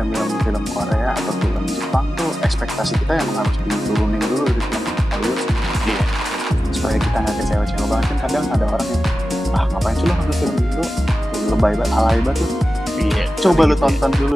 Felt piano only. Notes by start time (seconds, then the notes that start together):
Already playing: G#3 C4 C#4 F4
0.14 F#3 A#3 C#4 F4
1.17 F#3 A#3 C#4 F#4
1.30 F#3 A#3 C#4 F4
3.20 G#3 C4 D#4 F4
3.34 G#3 C4 D#4 F4
3.71 G#3 C4 D#4 F4
4.21 A#3 C4 D#4 F#4
5.23 A#3 C4 D#4 A#4
5.37 A#3 C4 D#4 F#4
6.50 G#3 C4 C#4 F4
7.27 G#3 C4 C#4 F4
7.41 G#3 C4 C#4 F4
7.78 G#3 C4 C#4 F4
8.28 F#3 A#3 C#4 F4
9.30 F#3 A#3 C#4 F#4
9.44 F#3 A#3 C#4 F4
9.95 F#3 A#3 C#4 F#4
10.46 G#3 C4 D#4 G#4
11.34 G#3 C4 D#4 F4
11.47 G#3 C4 D#4 F4
11.84 G#3 C4 D#4 F4
12.35 A#3 C4 D#4 F#4
13.37 A#3 C4 D#4 A#4
13.51 A#3 C4 D#4 F#4
14.02 A#3 C4 D#4 A#4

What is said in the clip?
film-film Korea atau film Jepang tuh ekspektasi kita emang harus diturunin dulu dari film Hollywood sih menurut gue iya iya. Supaya kita nggak kecewa-kecewa banget. Kan kadang ada orang yang ah ngapain sih lo nonton film Indo gitu lebay banget alay banget lo iya coba lu gitu ya. tonton dulu